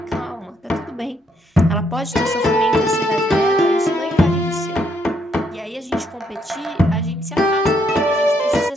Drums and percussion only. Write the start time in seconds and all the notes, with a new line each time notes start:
0.12 darbuka tek, frame drum
0.41 darbuka ka
0.70 darbuka tek, frame drum
1.28 darbuka ka
1.56 darbuka dum, frame drum
2.15 darbuka tek, frame drum
2.45 darbuka tek, frame drum
2.74 darbuka tek, frame drum
3.03 darbuka ka
3.31 darbuka tek, frame drum
3.91 darbuka ka
4.19 frame drum, darbuka dum
4.76 darbuka tek, frame drum
5.05 darbuka tek, frame drum
5.34 darbuka tek, frame drum
5.63 darbuka ka
5.92 darbuka tek, frame drum
6.21 darbuka tek
6.36 darbuka ka
6.50 darbuka tek
6.65 darbuka ka
6.79 frame drum, darbuka dum
7.37 darbuka tek, frame drum
7.66 darbuka tek, frame drum
7.96 darbuka tek, frame drum
8.26 darbuka ka
8.53 darbuka tek, frame drum